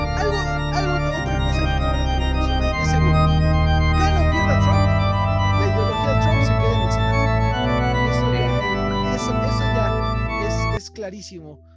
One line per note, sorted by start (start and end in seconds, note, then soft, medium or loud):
0.00 1.08 D1 medium
0.00 1.08 D2 medium
0.05 0.17 F5 medium
0.18 0.30 D5 medium
0.31 0.43 A#5 medium
0.44 0.56 F5 medium
0.58 0.70 A#5 medium
0.72 0.84 D4 medium
0.72 0.84 D6 medium
0.85 0.97 F5 medium
0.98 1.10 D5 medium
1.11 2.68 C1 loud
1.11 2.68 C2 loud
1.11 1.23 A#5 medium
1.25 1.37 G5 medium
1.39 1.51 A#5 medium
1.53 1.64 D#4 medium
1.53 1.64 D#6 loud
1.65 1.77 G5 medium
1.79 1.91 D#5 medium
1.93 2.04 A#5 loud
2.06 2.18 G5 medium
2.20 2.31 A#5 medium
2.33 2.45 D#4 medium
2.33 2.45 D#6 medium
2.47 2.58 G5 medium
2.60 2.71 D#5 medium
2.72 4.29 D#1 loud
2.72 4.29 D#2 loud
2.72 2.84 C6 loud
2.86 2.98 G5 loud
2.99 3.11 C6 loud
3.13 3.25 D#4 medium
3.13 3.25 D#6 loud
3.26 3.38 G5 medium
3.39 3.51 D#5 medium
3.53 3.65 C6 medium
3.66 3.78 G5 medium
3.79 3.91 C6 loud
3.93 4.05 D#4 medium
3.93 4.05 D#6 loud
4.05 4.18 G5 medium
4.19 4.31 D#5 medium
4.31 5.88 G1 loud
4.31 5.88 G2 loud
4.31 4.44 B5 loud
4.46 4.58 E5 medium
4.58 4.71 B5 medium
4.72 4.84 D4 medium
4.72 4.84 D6 loud
4.86 4.98 E5 medium
4.99 5.11 D5 medium
5.12 5.24 B5 loud
5.25 5.37 E5 medium
5.38 5.51 B5 medium
5.52 5.64 D4 medium
5.52 5.64 D6 medium
5.65 5.77 E5 medium
5.78 5.90 D5 medium
5.91 7.49 A1 loud
5.91 7.48 A2 loud
5.91 6.04 A5 medium
6.05 6.17 E5 medium
6.18 6.30 A5 medium
6.31 6.44 C#4 medium
6.31 6.44 C#6 loud
6.45 6.57 E5 medium
6.58 6.71 C#5 medium
6.72 6.84 A5 medium
6.85 6.97 E5 medium
6.98 7.11 A5 medium
7.12 7.24 C#4 medium
7.12 7.25 C#6 medium
7.26 7.38 E5 medium
7.39 7.51 C#5 medium
7.52 8.58 B1 medium
7.52 8.58 B2 loud
7.52 7.65 F#5 medium
7.66 7.78 D5 medium
7.80 7.92 F#5 medium
7.93 8.05 B3 medium
7.93 8.05 B5 loud
8.07 8.19 D5 medium
8.20 8.32 B4 medium
8.34 8.46 F#5 medium
8.47 8.59 D5 medium
8.60 9.15 G1 medium
8.60 9.15 G2 medium
8.60 8.73 B5 medium
8.74 8.87 E5 medium
8.89 9.01 B5 medium
9.03 9.15 B3 medium
9.03 9.15 E5 medium
9.16 10.25 A1 medium
9.16 10.25 A2 medium
9.16 9.29 D6 medium
9.31 9.44 E5 medium
9.46 9.58 D6 medium
9.59 9.71 A3 medium
9.59 9.71 A5 medium
9.73 9.86 E5 medium
9.86 9.99 A4 medium
10.00 10.13 D6 medium
10.14 10.26 E5 medium
10.29 10.77 A1 medium
10.29 10.77 A2 medium
10.29 10.41 C#6 medium
10.42 10.54 E5 medium
10.57 10.69 C#6 medium
10.70 10.77 A3 medium
10.70 10.77 A5 medium